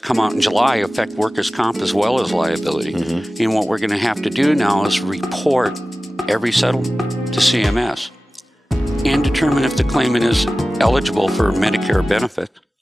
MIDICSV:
0, 0, Header, 1, 6, 480
1, 0, Start_track
1, 0, Tempo, 535714
1, 127, Time_signature, 4, 2, 24, 8
1, 10982, End_track
2, 0, Start_track
2, 0, Title_t, "Analog synth pad"
2, 0, Program_c, 0, 89
2, 7808, Note_on_c, 0, 71, 73
2, 7808, Note_on_c, 0, 80, 77
2, 7808, Note_on_c, 0, 85, 95
2, 7809, Note_on_c, 0, 57, 84
2, 9233, Note_off_c, 0, 71, 0
2, 9234, Note_off_c, 0, 57, 0
2, 9234, Note_off_c, 0, 80, 0
2, 9234, Note_off_c, 0, 85, 0
2, 9247, Note_on_c, 0, 57, 72
2, 9248, Note_on_c, 0, 55, 76
2, 9248, Note_on_c, 0, 77, 71
2, 9248, Note_on_c, 0, 82, 85
2, 9723, Note_off_c, 0, 55, 0
2, 9723, Note_off_c, 0, 57, 0
2, 9723, Note_off_c, 0, 77, 0
2, 9723, Note_off_c, 0, 82, 0
2, 9727, Note_on_c, 0, 54, 85
2, 9727, Note_on_c, 0, 76, 75
2, 9727, Note_on_c, 0, 78, 97
2, 9727, Note_on_c, 0, 80, 78
2, 10982, Note_off_c, 0, 54, 0
2, 10982, Note_off_c, 0, 76, 0
2, 10982, Note_off_c, 0, 78, 0
2, 10982, Note_off_c, 0, 80, 0
2, 10982, End_track
3, 0, Start_track
3, 0, Title_t, "Tine electric piano"
3, 0, Program_c, 1, 4
3, 114, Note_on_c, 1, 57, 74
3, 122, Note_on_c, 1, 59, 63
3, 130, Note_on_c, 1, 61, 64
3, 138, Note_on_c, 1, 64, 62
3, 146, Note_on_c, 1, 68, 78
3, 294, Control_c, 1, 64, 127
3, 1532, Note_off_c, 1, 57, 0
3, 1536, Note_off_c, 1, 59, 0
3, 1540, Note_off_c, 1, 61, 0
3, 1544, Note_off_c, 1, 64, 0
3, 1548, Note_off_c, 1, 68, 0
3, 1561, Note_on_c, 1, 55, 68
3, 1566, Note_on_c, 1, 58, 62
3, 1570, Note_on_c, 1, 62, 63
3, 1574, Note_on_c, 1, 65, 64
3, 1578, Note_on_c, 1, 69, 74
3, 1580, Control_c, 1, 64, 0
3, 1730, Control_c, 1, 64, 127
3, 2033, Note_on_c, 1, 54, 74
3, 2041, Note_on_c, 1, 57, 64
3, 2045, Note_off_c, 1, 55, 0
3, 2047, Note_off_c, 1, 58, 0
3, 2049, Note_off_c, 1, 62, 0
3, 2049, Note_on_c, 1, 61, 65
3, 2051, Note_off_c, 1, 65, 0
3, 2053, Note_off_c, 1, 69, 0
3, 2057, Note_on_c, 1, 64, 64
3, 2061, Control_c, 1, 64, 0
3, 2065, Note_on_c, 1, 68, 78
3, 2235, Control_c, 1, 64, 127
3, 3687, Note_off_c, 1, 54, 0
3, 3691, Note_off_c, 1, 57, 0
3, 3695, Note_off_c, 1, 61, 0
3, 3699, Note_off_c, 1, 64, 0
3, 3703, Note_off_c, 1, 68, 0
3, 3722, Note_on_c, 1, 54, 53
3, 3726, Note_on_c, 1, 57, 50
3, 3730, Note_on_c, 1, 61, 50
3, 3734, Note_on_c, 1, 64, 48
3, 3738, Note_on_c, 1, 66, 58
3, 3943, Note_off_c, 1, 54, 0
3, 3954, Note_on_c, 1, 54, 74
3, 3959, Note_off_c, 1, 61, 0
3, 3962, Note_on_c, 1, 59, 64
3, 3967, Note_off_c, 1, 57, 0
3, 3967, Note_off_c, 1, 64, 0
3, 3970, Note_on_c, 1, 61, 64
3, 3973, Note_off_c, 1, 66, 0
3, 3977, Control_c, 1, 64, 0
3, 3978, Note_on_c, 1, 64, 67
3, 3986, Note_on_c, 1, 69, 78
3, 4147, Control_c, 1, 64, 127
3, 5845, Note_off_c, 1, 54, 0
3, 5849, Note_off_c, 1, 59, 0
3, 5853, Note_off_c, 1, 61, 0
3, 5857, Note_off_c, 1, 64, 0
3, 5861, Note_off_c, 1, 69, 0
3, 5874, Note_on_c, 1, 47, 73
3, 5880, Note_on_c, 1, 54, 67
3, 5886, Note_on_c, 1, 59, 67
3, 5893, Note_on_c, 1, 62, 66
3, 5898, Control_c, 1, 64, 0
3, 5899, Note_on_c, 1, 64, 69
3, 5905, Note_on_c, 1, 68, 79
3, 6039, Control_c, 1, 64, 127
3, 6821, Note_off_c, 1, 47, 0
3, 6824, Note_off_c, 1, 54, 0
3, 6828, Note_off_c, 1, 59, 0
3, 6831, Note_off_c, 1, 62, 0
3, 6834, Note_off_c, 1, 64, 0
3, 6837, Note_off_c, 1, 68, 0
3, 6858, Control_c, 1, 64, 0
3, 7802, Note_on_c, 1, 57, 81
3, 7806, Note_on_c, 1, 59, 74
3, 7810, Note_on_c, 1, 61, 78
3, 7814, Note_on_c, 1, 64, 76
3, 7819, Note_on_c, 1, 68, 93
3, 7958, Control_c, 1, 64, 127
3, 8101, Note_off_c, 1, 57, 0
3, 8103, Note_off_c, 1, 59, 0
3, 8105, Note_off_c, 1, 61, 0
3, 8107, Note_off_c, 1, 64, 0
3, 8109, Note_off_c, 1, 68, 0
3, 8182, Note_on_c, 1, 57, 81
3, 8186, Note_on_c, 1, 59, 72
3, 8189, Note_on_c, 1, 60, 61
3, 8193, Note_on_c, 1, 64, 75
3, 8198, Note_on_c, 1, 69, 90
3, 8236, Note_off_c, 1, 60, 0
3, 8247, Note_on_c, 1, 61, 74
3, 8945, Note_off_c, 1, 57, 0
3, 8947, Note_off_c, 1, 59, 0
3, 8950, Note_off_c, 1, 64, 0
3, 8953, Note_off_c, 1, 69, 0
3, 8977, Note_off_c, 1, 61, 0
3, 9242, Note_on_c, 1, 55, 88
3, 9245, Note_on_c, 1, 58, 78
3, 9250, Note_on_c, 1, 62, 78
3, 9254, Note_on_c, 1, 65, 80
3, 9258, Control_c, 1, 64, 0
3, 9258, Note_on_c, 1, 69, 97
3, 9401, Control_c, 1, 64, 127
3, 9445, Note_off_c, 1, 55, 0
3, 9446, Note_off_c, 1, 58, 0
3, 9448, Note_off_c, 1, 62, 0
3, 9450, Note_off_c, 1, 65, 0
3, 9452, Note_off_c, 1, 69, 0
3, 9483, Note_on_c, 1, 55, 81
3, 9486, Note_on_c, 1, 58, 73
3, 9491, Note_on_c, 1, 62, 73
3, 9495, Note_on_c, 1, 65, 75
3, 9499, Note_on_c, 1, 70, 91
3, 9685, Note_off_c, 1, 55, 0
3, 9687, Note_off_c, 1, 58, 0
3, 9689, Note_off_c, 1, 62, 0
3, 9691, Note_off_c, 1, 65, 0
3, 9693, Note_off_c, 1, 70, 0
3, 9723, Note_on_c, 1, 54, 84
3, 9727, Note_on_c, 1, 57, 76
3, 9731, Note_on_c, 1, 61, 73
3, 9735, Note_on_c, 1, 64, 76
3, 9739, Note_on_c, 1, 68, 94
3, 9740, Control_c, 1, 64, 0
3, 9891, Control_c, 1, 64, 127
3, 10021, Note_off_c, 1, 54, 0
3, 10023, Note_off_c, 1, 57, 0
3, 10025, Note_off_c, 1, 61, 0
3, 10027, Note_off_c, 1, 64, 0
3, 10029, Note_off_c, 1, 68, 0
3, 10102, Note_on_c, 1, 54, 80
3, 10106, Note_on_c, 1, 57, 74
3, 10110, Note_on_c, 1, 61, 73
3, 10114, Note_on_c, 1, 64, 75
3, 10118, Note_on_c, 1, 66, 91
3, 10865, Note_off_c, 1, 54, 0
3, 10867, Note_off_c, 1, 57, 0
3, 10869, Note_off_c, 1, 61, 0
3, 10871, Note_off_c, 1, 64, 0
3, 10873, Note_off_c, 1, 66, 0
3, 10982, End_track
4, 0, Start_track
4, 0, Title_t, "Impact"
4, 0, Program_c, 2, 103
4, 7808, Note_on_c, 2, 60, 82
4, 9728, Note_off_c, 2, 60, 0
4, 10982, End_track
5, 0, Start_track
5, 0, Title_t, "Swell"
5, 0, Program_c, 3, 103
5, 3967, Note_on_c, 3, 60, 81
5, 6847, Note_off_c, 3, 60, 0
5, 10982, End_track
6, 0, Start_track
6, 0, Title_t, "Drums"
6, 128, Note_on_c, 9, 82, 73
6, 218, Note_off_c, 9, 82, 0
6, 267, Note_on_c, 9, 82, 50
6, 356, Note_off_c, 9, 82, 0
6, 371, Note_on_c, 9, 82, 83
6, 461, Note_off_c, 9, 82, 0
6, 509, Note_on_c, 9, 82, 57
6, 599, Note_off_c, 9, 82, 0
6, 604, Note_on_c, 9, 82, 72
6, 694, Note_off_c, 9, 82, 0
6, 749, Note_on_c, 9, 82, 45
6, 838, Note_off_c, 9, 82, 0
6, 847, Note_on_c, 9, 82, 71
6, 937, Note_off_c, 9, 82, 0
6, 985, Note_on_c, 9, 82, 48
6, 1075, Note_off_c, 9, 82, 0
6, 1090, Note_on_c, 9, 82, 67
6, 1179, Note_off_c, 9, 82, 0
6, 1227, Note_on_c, 9, 82, 51
6, 1316, Note_off_c, 9, 82, 0
6, 1320, Note_on_c, 9, 82, 91
6, 1409, Note_off_c, 9, 82, 0
6, 1463, Note_on_c, 9, 82, 59
6, 1553, Note_off_c, 9, 82, 0
6, 1565, Note_on_c, 9, 82, 66
6, 1654, Note_off_c, 9, 82, 0
6, 1706, Note_on_c, 9, 82, 52
6, 1796, Note_off_c, 9, 82, 0
6, 1812, Note_on_c, 9, 82, 82
6, 1901, Note_off_c, 9, 82, 0
6, 1948, Note_on_c, 9, 82, 59
6, 2038, Note_off_c, 9, 82, 0
6, 2048, Note_on_c, 9, 82, 71
6, 2138, Note_off_c, 9, 82, 0
6, 2186, Note_on_c, 9, 82, 49
6, 2276, Note_off_c, 9, 82, 0
6, 2291, Note_on_c, 9, 82, 85
6, 2381, Note_off_c, 9, 82, 0
6, 2429, Note_on_c, 9, 82, 59
6, 2519, Note_off_c, 9, 82, 0
6, 2524, Note_on_c, 9, 82, 72
6, 2613, Note_off_c, 9, 82, 0
6, 2669, Note_on_c, 9, 82, 47
6, 2758, Note_off_c, 9, 82, 0
6, 2767, Note_on_c, 9, 82, 69
6, 2856, Note_off_c, 9, 82, 0
6, 2905, Note_on_c, 9, 82, 48
6, 2994, Note_off_c, 9, 82, 0
6, 3009, Note_on_c, 9, 82, 69
6, 3099, Note_off_c, 9, 82, 0
6, 3146, Note_on_c, 9, 82, 49
6, 3236, Note_off_c, 9, 82, 0
6, 3239, Note_on_c, 9, 82, 93
6, 3328, Note_off_c, 9, 82, 0
6, 3384, Note_on_c, 9, 82, 57
6, 3473, Note_off_c, 9, 82, 0
6, 3484, Note_on_c, 9, 82, 66
6, 3574, Note_off_c, 9, 82, 0
6, 3626, Note_on_c, 9, 82, 49
6, 3716, Note_off_c, 9, 82, 0
6, 3731, Note_on_c, 9, 82, 85
6, 3821, Note_off_c, 9, 82, 0
6, 3868, Note_on_c, 9, 82, 56
6, 3957, Note_off_c, 9, 82, 0
6, 3968, Note_on_c, 9, 82, 77
6, 4057, Note_off_c, 9, 82, 0
6, 4105, Note_on_c, 9, 82, 54
6, 4195, Note_off_c, 9, 82, 0
6, 4211, Note_on_c, 9, 82, 82
6, 4300, Note_off_c, 9, 82, 0
6, 4347, Note_on_c, 9, 37, 93
6, 4349, Note_on_c, 9, 82, 58
6, 4437, Note_off_c, 9, 37, 0
6, 4438, Note_off_c, 9, 82, 0
6, 4443, Note_on_c, 9, 82, 75
6, 4533, Note_off_c, 9, 82, 0
6, 4589, Note_on_c, 9, 82, 46
6, 4678, Note_off_c, 9, 82, 0
6, 4687, Note_on_c, 9, 82, 69
6, 4689, Note_on_c, 9, 37, 78
6, 4777, Note_off_c, 9, 82, 0
6, 4779, Note_off_c, 9, 37, 0
6, 4825, Note_on_c, 9, 82, 46
6, 4915, Note_off_c, 9, 82, 0
6, 4930, Note_on_c, 9, 82, 70
6, 5020, Note_off_c, 9, 82, 0
6, 5068, Note_on_c, 9, 82, 50
6, 5069, Note_on_c, 9, 37, 81
6, 5157, Note_off_c, 9, 82, 0
6, 5159, Note_off_c, 9, 37, 0
6, 5160, Note_on_c, 9, 82, 91
6, 5250, Note_off_c, 9, 82, 0
6, 5305, Note_on_c, 9, 82, 58
6, 5394, Note_off_c, 9, 82, 0
6, 5406, Note_on_c, 9, 82, 66
6, 5495, Note_off_c, 9, 82, 0
6, 5547, Note_on_c, 9, 82, 50
6, 5548, Note_on_c, 9, 37, 91
6, 5637, Note_off_c, 9, 82, 0
6, 5638, Note_off_c, 9, 37, 0
6, 5652, Note_on_c, 9, 82, 86
6, 5742, Note_off_c, 9, 82, 0
6, 5789, Note_on_c, 9, 82, 57
6, 5878, Note_off_c, 9, 82, 0
6, 5888, Note_on_c, 9, 82, 74
6, 5978, Note_off_c, 9, 82, 0
6, 6027, Note_on_c, 9, 82, 53
6, 6116, Note_off_c, 9, 82, 0
6, 6132, Note_on_c, 9, 82, 86
6, 6221, Note_off_c, 9, 82, 0
6, 6267, Note_on_c, 9, 37, 94
6, 6269, Note_on_c, 9, 82, 57
6, 6357, Note_off_c, 9, 37, 0
6, 6359, Note_off_c, 9, 82, 0
6, 6364, Note_on_c, 9, 82, 75
6, 6453, Note_off_c, 9, 82, 0
6, 6509, Note_on_c, 9, 82, 48
6, 6598, Note_off_c, 9, 82, 0
6, 6608, Note_on_c, 9, 82, 70
6, 6610, Note_on_c, 9, 37, 78
6, 6697, Note_off_c, 9, 82, 0
6, 6699, Note_off_c, 9, 37, 0
6, 6745, Note_on_c, 9, 82, 46
6, 6835, Note_off_c, 9, 82, 0
6, 6847, Note_on_c, 9, 38, 83
6, 6848, Note_on_c, 9, 36, 105
6, 6937, Note_off_c, 9, 36, 0
6, 6937, Note_off_c, 9, 38, 0
6, 7807, Note_on_c, 9, 36, 106
6, 7808, Note_on_c, 9, 82, 78
6, 7810, Note_on_c, 9, 64, 70
6, 7897, Note_off_c, 9, 36, 0
6, 7898, Note_off_c, 9, 82, 0
6, 7899, Note_off_c, 9, 64, 0
6, 7947, Note_on_c, 9, 82, 53
6, 8036, Note_off_c, 9, 82, 0
6, 8051, Note_on_c, 9, 82, 86
6, 8141, Note_off_c, 9, 82, 0
6, 8188, Note_on_c, 9, 37, 94
6, 8190, Note_on_c, 9, 82, 60
6, 8277, Note_off_c, 9, 37, 0
6, 8279, Note_off_c, 9, 82, 0
6, 8284, Note_on_c, 9, 82, 77
6, 8286, Note_on_c, 9, 60, 72
6, 8287, Note_on_c, 9, 36, 93
6, 8374, Note_off_c, 9, 82, 0
6, 8375, Note_off_c, 9, 60, 0
6, 8377, Note_off_c, 9, 36, 0
6, 8429, Note_on_c, 9, 82, 49
6, 8518, Note_off_c, 9, 82, 0
6, 8527, Note_on_c, 9, 61, 52
6, 8527, Note_on_c, 9, 82, 74
6, 8529, Note_on_c, 9, 37, 82
6, 8616, Note_off_c, 9, 61, 0
6, 8616, Note_off_c, 9, 82, 0
6, 8618, Note_off_c, 9, 37, 0
6, 8665, Note_on_c, 9, 82, 49
6, 8671, Note_on_c, 9, 60, 46
6, 8755, Note_off_c, 9, 82, 0
6, 8761, Note_off_c, 9, 60, 0
6, 8765, Note_on_c, 9, 36, 122
6, 8769, Note_on_c, 9, 64, 75
6, 8770, Note_on_c, 9, 82, 70
6, 8854, Note_off_c, 9, 36, 0
6, 8859, Note_off_c, 9, 64, 0
6, 8859, Note_off_c, 9, 82, 0
6, 8907, Note_on_c, 9, 82, 51
6, 8908, Note_on_c, 9, 37, 87
6, 8996, Note_off_c, 9, 82, 0
6, 8998, Note_off_c, 9, 37, 0
6, 8999, Note_on_c, 9, 82, 99
6, 9089, Note_off_c, 9, 82, 0
6, 9143, Note_on_c, 9, 82, 58
6, 9146, Note_on_c, 9, 61, 70
6, 9233, Note_off_c, 9, 82, 0
6, 9235, Note_off_c, 9, 61, 0
6, 9244, Note_on_c, 9, 82, 66
6, 9245, Note_on_c, 9, 60, 72
6, 9246, Note_on_c, 9, 36, 87
6, 9333, Note_off_c, 9, 82, 0
6, 9335, Note_off_c, 9, 60, 0
6, 9336, Note_off_c, 9, 36, 0
6, 9386, Note_on_c, 9, 82, 51
6, 9387, Note_on_c, 9, 37, 97
6, 9475, Note_off_c, 9, 82, 0
6, 9476, Note_off_c, 9, 37, 0
6, 9487, Note_on_c, 9, 61, 82
6, 9487, Note_on_c, 9, 64, 80
6, 9492, Note_on_c, 9, 82, 86
6, 9577, Note_off_c, 9, 61, 0
6, 9577, Note_off_c, 9, 64, 0
6, 9581, Note_off_c, 9, 82, 0
6, 9628, Note_on_c, 9, 82, 62
6, 9718, Note_off_c, 9, 82, 0
6, 9727, Note_on_c, 9, 36, 114
6, 9728, Note_on_c, 9, 82, 80
6, 9730, Note_on_c, 9, 64, 72
6, 9817, Note_off_c, 9, 36, 0
6, 9817, Note_off_c, 9, 82, 0
6, 9819, Note_off_c, 9, 64, 0
6, 9866, Note_on_c, 9, 82, 54
6, 9955, Note_off_c, 9, 82, 0
6, 9971, Note_on_c, 9, 82, 89
6, 10060, Note_off_c, 9, 82, 0
6, 10107, Note_on_c, 9, 37, 96
6, 10109, Note_on_c, 9, 82, 61
6, 10197, Note_off_c, 9, 37, 0
6, 10198, Note_off_c, 9, 82, 0
6, 10203, Note_on_c, 9, 82, 74
6, 10205, Note_on_c, 9, 60, 67
6, 10207, Note_on_c, 9, 36, 90
6, 10293, Note_off_c, 9, 82, 0
6, 10295, Note_off_c, 9, 60, 0
6, 10296, Note_off_c, 9, 36, 0
6, 10349, Note_on_c, 9, 82, 48
6, 10438, Note_off_c, 9, 82, 0
6, 10446, Note_on_c, 9, 61, 53
6, 10447, Note_on_c, 9, 82, 73
6, 10449, Note_on_c, 9, 37, 80
6, 10536, Note_off_c, 9, 61, 0
6, 10537, Note_off_c, 9, 82, 0
6, 10538, Note_off_c, 9, 37, 0
6, 10585, Note_on_c, 9, 82, 50
6, 10592, Note_on_c, 9, 60, 44
6, 10675, Note_off_c, 9, 82, 0
6, 10681, Note_off_c, 9, 60, 0
6, 10685, Note_on_c, 9, 36, 116
6, 10689, Note_on_c, 9, 64, 73
6, 10690, Note_on_c, 9, 82, 68
6, 10774, Note_off_c, 9, 36, 0
6, 10778, Note_off_c, 9, 64, 0
6, 10780, Note_off_c, 9, 82, 0
6, 10827, Note_on_c, 9, 82, 51
6, 10917, Note_off_c, 9, 82, 0
6, 10920, Note_on_c, 9, 82, 100
6, 10982, Note_off_c, 9, 82, 0
6, 10982, End_track
0, 0, End_of_file